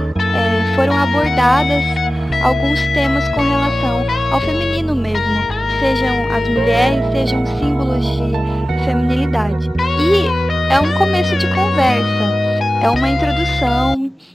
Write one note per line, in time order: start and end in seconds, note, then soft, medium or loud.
0.00 0.13 D#2 medium
0.00 0.12 C#4 medium
0.00 0.12 D#4 medium
0.00 0.12 A4 medium
0.15 1.19 F#2 medium
0.15 4.38 A#3 medium
0.15 4.38 E4 medium
0.15 4.38 G#5 medium
0.20 0.85 A4 medium
0.91 1.26 A#4 medium
1.23 2.26 D#2 medium
1.23 1.91 F#5 medium
1.97 2.06 F#5 loud
2.29 3.33 C#2 medium
2.29 3.03 E5 medium
3.04 3.36 E5 medium
3.36 4.39 A#1 medium
3.36 4.08 C#5 medium
4.09 4.75 C#5 medium
4.42 5.46 F#1 medium
4.42 8.65 G#3 medium
4.42 8.65 A#3 medium
4.42 8.65 E4 medium
5.15 5.50 A#4 medium
5.49 6.52 G#1 medium
5.49 6.88 A#4 medium
6.56 7.59 A#1 medium
6.56 6.91 C#5 medium
6.92 7.26 E5 medium
7.28 8.30 F#5 medium
7.62 8.65 C#2 medium
8.34 8.68 A5 medium
8.68 9.72 D#2 medium
8.68 12.90 B3 medium
8.68 12.89 F#4 medium
8.68 12.90 A#4 medium
8.68 9.55 F#5 medium
9.75 10.78 E2 medium
9.79 10.32 C#5 medium
10.32 10.50 B4 medium
10.50 10.84 D#5 medium
10.81 11.84 F#2 medium
10.85 11.38 D#5 medium
11.38 11.55 C#5 medium
11.55 11.90 C#5 medium
11.87 12.90 G#2 medium
11.87 12.61 D#5 medium
12.61 12.93 G#5 medium
12.93 13.95 C#2 medium
12.93 13.95 D#4 medium
12.93 13.95 F4 medium
12.93 13.95 B4 medium
12.93 13.66 F5 medium
13.67 13.95 F5 medium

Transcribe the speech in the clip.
é, foram abordadas alguns temas com relação ao feminino mesmo, sejam as mulheres, sejam símbolos de feminilidade. E é um começo de conversa, é uma introdução,